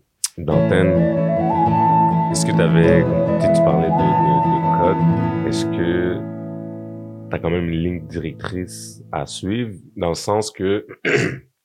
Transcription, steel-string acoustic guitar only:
0.50 0.73 A2 medium
0.50 0.74 E3 medium
0.50 0.74 A3 medium
0.50 0.73 C#4 medium
0.50 0.71 E4 medium
0.73 0.94 A3 soft
0.73 0.95 C#4 soft
0.73 0.96 E4 soft
0.95 1.16 E3 soft
0.95 1.17 A3 soft
0.95 1.16 C#4 medium
0.95 1.16 E4 medium
1.17 1.36 A3 soft
1.17 1.37 C#4 soft
1.17 1.38 E4 soft
1.36 1.51 E3 soft
1.36 1.51 A3 soft
1.36 1.53 C#4 medium
1.36 1.53 E4 medium
1.52 1.64 E3 medium
1.52 1.65 A3 medium
1.52 1.65 C#4 soft
1.52 1.65 E4 medium
1.65 1.88 A2 medium
1.65 1.88 E3 medium
1.65 1.89 A3 medium
1.65 1.88 C#4 medium
1.65 1.87 E4 medium
1.88 2.09 A3 soft
1.88 2.11 C#4 soft
1.88 2.11 E4 soft
2.10 2.32 E3 medium
2.10 2.32 A3 medium
2.10 2.31 C#4 medium
2.10 2.29 E4 medium
2.31 2.52 A3 soft
2.31 2.53 C#4 soft
2.31 2.52 E4 medium
2.52 2.66 E3 medium
2.52 2.68 A3 medium
2.52 2.68 C#4 medium
2.52 2.69 E4 medium
2.68 2.81 E3 medium
2.68 2.82 A3 medium
2.68 2.82 C#4 medium
2.68 2.82 E4 medium
2.82 3.04 E2 medium
2.82 3.05 B2 medium
2.82 3.05 E3 medium
2.82 3.05 G#3 medium
2.82 3.04 B3 medium
2.82 3.04 E4 medium
3.05 3.24 E3 soft
3.05 3.26 G#3 soft
3.05 3.27 B3 soft
3.05 3.27 E4 soft
3.26 3.47 E3 medium
3.26 3.47 G#3 medium
3.26 3.46 B3 medium
3.26 3.45 E4 medium
3.47 3.68 E3 soft
3.47 3.68 G#3 soft
3.47 3.69 B3 soft
3.47 3.68 E4 soft
3.69 3.82 E3 soft
3.69 3.83 G#3 soft
3.69 3.83 B3 soft
3.69 3.84 E4 medium
3.83 3.97 E3 soft
3.83 3.97 G#3 soft
3.83 3.97 B3 medium
3.83 3.98 E4 medium
3.98 4.20 A2 medium
3.98 4.20 E3 medium
3.98 4.20 B3 medium
3.98 4.19 C#4 medium
3.98 4.19 E4 medium
4.20 4.42 B3 soft
4.20 4.42 C#4 soft
4.20 4.42 E4 soft
4.43 4.63 E3 medium
4.43 4.63 B3 medium
4.43 4.63 C#4 medium
4.43 4.61 E4 medium
4.63 4.83 B3 soft
4.63 4.84 C#4 soft
4.63 4.84 E4 soft
4.83 4.98 E3 medium
4.83 4.99 B3 medium
4.83 4.99 C#4 medium
4.83 5.00 E4 medium
4.99 5.11 E3 medium
4.99 5.13 B3 medium
4.99 5.13 C#4 medium
4.99 5.13 E4 medium
5.09 8.90 A2 medium
5.09 8.91 E3 medium
5.17 8.93 B3 medium
5.17 8.95 C#4 medium
5.23 8.97 E4 medium

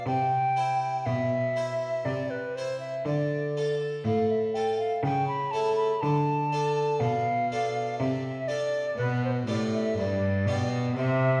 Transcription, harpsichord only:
0.07 1.02 C3 soft
0.56 1.28 E4 soft
0.56 1.28 C5 soft
1.06 2.02 B2 soft
1.56 2.28 E4 soft
1.56 2.28 C5 soft
2.06 3.02 C3 soft
2.57 2.93 E4 soft
2.57 2.93 C5 soft
3.06 4.01 D3 soft
3.57 4.28 F4 soft
3.57 4.28 A4 soft
4.05 5.00 A2 soft
4.55 4.91 F4 soft
4.55 4.91 A4 soft
5.05 5.99 C#3 soft
5.53 5.89 A3 soft
5.53 5.89 E4 soft
5.53 5.90 A4 soft
6.03 6.98 D3 soft
6.52 7.23 D4 soft
6.52 7.23 F4 soft
6.52 7.23 A4 soft
7.01 7.95 B2 soft
7.52 8.22 D4 soft
7.52 8.22 F4 soft
7.52 8.22 A4 soft
8.00 8.94 C3 soft
8.48 8.84 D4 soft
8.48 8.84 F4 soft
8.48 8.84 A4 soft
8.98 9.43 B2 soft
9.47 9.93 A2 soft
9.47 10.18 D4 soft
9.47 10.19 F4 soft
9.47 10.19 G4 soft
9.98 10.43 G2 soft
10.47 10.92 B2 soft
10.47 10.83 D4 soft
10.47 10.83 F4 soft
10.47 10.83 G4 soft
10.97 11.40 C3 soft

